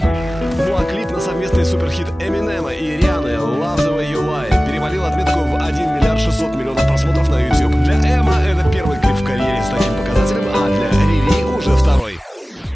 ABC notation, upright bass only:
X:1
M:4/4
L:1/8
Q:1/4=80
K:D
V:1 name="Upright bass" clef=bass
E,, z E,2 E,,4 | D,, z D,2 D,,4 | A,,, z C,,2 D,,4 | [K:G] G,,,4 z G,,, D,, C,, |]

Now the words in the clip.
Ну а клип на совместный суперхит Эминема и Рианы «Love the way you lie» перевалил отметку в 1 миллиард 600 миллионов просмотров на YouTube. Для Эма это первый клип в карьере с таким показателем, а для Рири уже второй.